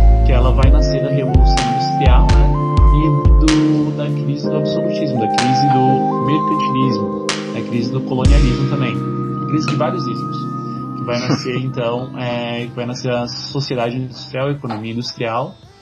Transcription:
Already playing: A1 A2 F3 G3 A3 C#4 F4 G4 C#5 F5, downlifter
0.62 D3 F3 A3 C4 E4 A4 C5 D#5, kick
0.70 F4
1.28 F#5
1.34 G5, kick
1.58 clap
2.06 A5, kick
2.29 D3 D4 F4 A4 D5, kick, clap
2.54 D4 C6
2.77 kick
3.00 D3 D4 F4 A4 C5
3.25 kick
3.49 clap
4.43 D#3 G#3 C4 D#4 G4 A#4 C5 D#5
5.16 G5
5.39 clap
5.86 G#3 D#4 G4 A#4 C5
6.11 C6
6.81 G#3 D#4 G4 A#4 B4
6.91 C5
7.30 clap
8.19 C3 G3
8.24 D#3 A#3 C4 D4 D#4 F4 D#6, kick, crash
8.29 F4 A#4
9.68 cross-stick

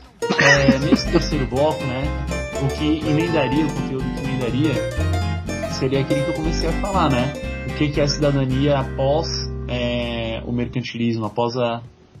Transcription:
0.22 A#4
0.46 G4
0.55 C2 C3 G3 A#3 D#4 G4
0.72 A#4
0.81 C3 G3 A#3 D#4 G4 C5
0.96 D5
1.04 G1 C3 G3 A#3 D#4 G4
1.08 D#5
1.22 C5
1.31 C3 G3 A#3 D#4 G4
1.52 F2 F3 C4 D#4 D5
1.57 G#4
1.71 C5
1.79 F3 C4 D#4 G#4
2.03 C2 F3 C4 D#4 G#4
2.27 F3 C4 D#4 G#4
2.31 D5
2.52 D2 D3 A3 C4 F#4 A4 E5
2.69 D5
2.77 D3 A3 C4 F#4 A4
3.01 A1 D3 A3 C4 F#4 A4
3.05 C5
3.20 A4
3.26 D3 A3 C4 F#4 A4
3.50 G1 D3 F3 B3 D4 G4
3.56 B4
3.69 D5
3.76 D3 F3 B3 D4 G4
3.99 G1 D3 F3 B3 D4 G4
4.17 B4
4.23 G#1 D3 F3 B3 D4 G4
4.41 G#4
4.47 A#1 D#3 G#3 D#4 F4 A#4
4.64 A#4
4.72 D#3 G#3 D#4 F4 A#4 C5
4.91 D5
4.96 F2 D#3 G#3 D#4 F4 A#4
5.00 D#5
5.13 F5
5.21 D#3 G#3 D#4 F4 A#4
5.45 F1 F3 C4 D#4 G#4 D5
5.63 D#5
5.69 F3 C4 D#4 G#4
5.93 C2 F3 C4 D#4 G#4
6.10 C5
6.18 F3 C4 D#4 G#4
6.35 G4
6.43 G1 D3 F3 B3 D4 G4
6.61 B4
6.67 D3 F3 B3 D4 G4 C5
6.85 B4
6.92 D2 D3 F3 B3 D4 G4
7.10 D5
7.18 D3 F3 B3 D4 G4
7.35 C5
7.42 C2 C3 G3 A#3 D#4 G4
7.68 C3 G3 A#3 D#4 G4
7.94 G1 C3 G3 A#3 D#4 G4
8.22 C3 G3 A#3 D#4 G4
8.49 C2 C3 G3 A#3 D#4 G4

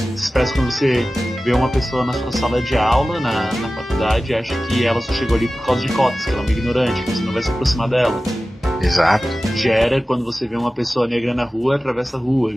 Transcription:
Already playing: G2
0.35 E2 C#4 E4 G4 A4, kick, snare, ride
0.40 E4
0.55 E2 G4, kick, snare, ride
0.78 A4
0.94 G2 C#4 E4 G4 B4 C5, snare, ride
1.15 F#2, snare, ride
1.38 E5
1.53 E2 C#4 E4 G4 C#5 G5, kick, snare, ride
1.74 A1, kick, snare, ride
1.78 E5
2.12 C#2 C#4 E4 G4 C#5, snare, ride
2.33 C#2 C5, snare, ride
2.71 E2 C#4 E4 G4 B4, kick, snare, ride
2.92 G2, kick, snare, ride
3.15 A4
3.30 F#2 C#4 E4 G4 B4, snare, ride
3.34 G4
3.51 D2 G4, snare, ride
3.90 F#2 C#4 E4 G4 A4, kick, snare, ride
4.10 E2, kick, snare, ride
4.49 E2 C#4 E4 G4 B4 C#5, snare, ride
4.69 G2, snare, ride
5.08 E2 C#4 E4 G4 B4, kick, snare, ride
5.12 C#5
5.29 E2, kick, snare, ride
5.67 G2 C#4 E4 G4 B4, snare, ride
5.71 E5
5.88 F#2 C#5, snare, ride
6.26 C#2 C#4 E4 G4 B4, kick, snare, ride
6.30 B4
6.47 D2, kick, snare, ride
6.86 F#2 C4 E4 F#4 A4, snare, ride
6.90 A4
7.06 F#2, snare, ride
7.45 A2 C4 E4 F#4 A4, kick, snare, ride
7.65 C3, kick, snare, ride
8.04 B2 C4 E4 F#4 A4, snare, ride
8.25 G2, snare, ride
8.63 G#1 C4 E4 F#4 A4, kick, snare, ride
8.83 A1 G5, kick, snare, ride
9.06 C5
9.22 E2 C#4 E4 G4 B4, snare, ride
9.27 E5
9.42 G2, snare, ride
9.46 C5
9.65 G5
9.81 E2 C#4 E4

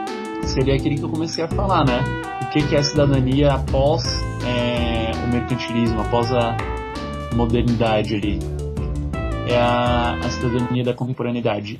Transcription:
Already playing: A3 C5
0.07 F#4 A4, snare, closed hi-hat
0.25 E4, closed hi-hat
0.43 A1 D4, kick, closed hi-hat
0.61 A2 C4, kick, snare, closed hi-hat
0.79 C4, closed hi-hat
0.97 B3, closed hi-hat
1.15 C4, closed hi-hat
1.33 closed hi-hat
1.51 B1 B2 B3 F#4 A4 F#5, kick, closed hi-hat
1.69 closed hi-hat
1.87 D4 B4, snare, closed hi-hat
2.05 E4, closed hi-hat
2.23 G4 F#5, closed hi-hat
2.42 closed hi-hat
2.60 B1 G4 B4, snare, closed hi-hat
2.77 F#4, closed hi-hat
2.95 B1 E4, kick, closed hi-hat
3.14 B2 D4, kick, snare, closed hi-hat
3.32 D2 D4, kick, snare, closed hi-hat
3.50 C4, closed hi-hat
3.68 B1 D4, kick, snare, closed hi-hat
3.80 mid tom
3.86 closed hi-hat
3.93 floor tom
4.04 A1 G3 A3 C4 E4 C5, kick, closed hi-hat, crash
4.22 C4, closed hi-hat
4.40 D4 B4, snare, closed hi-hat
4.59 A4, snare, closed hi-hat
4.76 E2 E4 G4, kick, closed hi-hat
4.95 closed hi-hat
5.13 C4 F#4, snare, closed hi-hat
5.31 E4, snare, closed hi-hat
5.49 C4 E4, closed hi-hat
5.68 E4, closed hi-hat
5.86 A1 F#4, kick, closed hi-hat
6.04 G4, closed hi-hat
6.22 G4, closed hi-hat
6.41 A3 C4 E4 G4 C5, closed hi-hat
6.59 D2 D3 C4 D4 F#4 A4 C5, kick, closed hi-hat
6.77 C4, closed hi-hat
6.95 D2 D4 D5, snare, closed hi-hat
7.13 closed hi-hat
7.32 C2 E4, kick, closed hi-hat
7.50 C2, kick, closed hi-hat
7.68 D4, snare, closed hi-hat
7.86 F#4, closed hi-hat
8.04 D4, closed hi-hat
8.22 D2 E4, kick, closed hi-hat
8.41 F#4, closed hi-hat
8.59 A4, closed hi-hat
8.77 D2 D3 D4 F#4 C5, kick, closed hi-hat
8.95 D4, closed hi-hat
9.13 A1 A3 C4 E4 G4 C5 E5, kick, closed hi-hat
9.31 C4 D5, closed hi-hat
9.50 D4 E5, snare, closed hi-hat
9.68 closed hi-hat
9.86 E2 E4 D5, kick, closed hi-hat
10.03 C5, closed hi-hat
10.22 C4, snare, closed hi-hat
10.41 E4, snare, closed hi-hat
10.49 B4
10.58 C4 A4, closed hi-hat

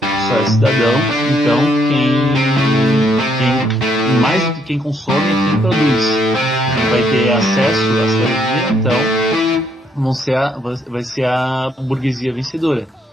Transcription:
0.03 G2 G3
0.46 A2
0.65 A2 A3
1.09 D3 D4
2.35 C3 C4
2.57 A2 A3
3.19 C3 C4
3.62 A2
3.81 A2 A3
4.24 E3 E4
5.09 G2 G3
5.51 A2
5.72 A2 A3
6.35 C3 C4
6.76 A2 A3
7.39 G2 G3
7.61 A2 A3
8.25 C3 C4
8.69 A2
8.90 A2 A3
9.32 E3 E4

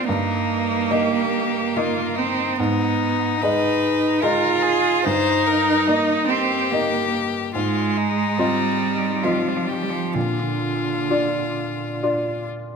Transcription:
0.07 G2 A#3 D#4
0.90 A#3 D#4 G4 D#5
1.77 A#3 D#4 F4 D#5
2.16 C4 D#4
2.58 G#2 B3 D#4
3.41 G#3 D#4 B4 D#5
4.22 G#3 D#4 F4 A#4 D#5
4.63 G#4
5.05 G2 D#4 C5
5.47 A#4
5.88 A#3 D#4 D#5
6.28 C4 G4
6.71 A#3 D#4 D#5
7.54 G#2 G#3 F4
7.96 D#4
8.38 G3 C4 F4 D#5
9.23 F3 C4 F4 D#5
9.32 G3
9.39 F3
9.48 G3
9.56 F3
9.64 G3
9.69 G4
9.74 F3
9.83 G3
9.90 F3
10.14 A#2 D3 F4
11.10 D4 F4 D5
12.03 D4 F4 D5

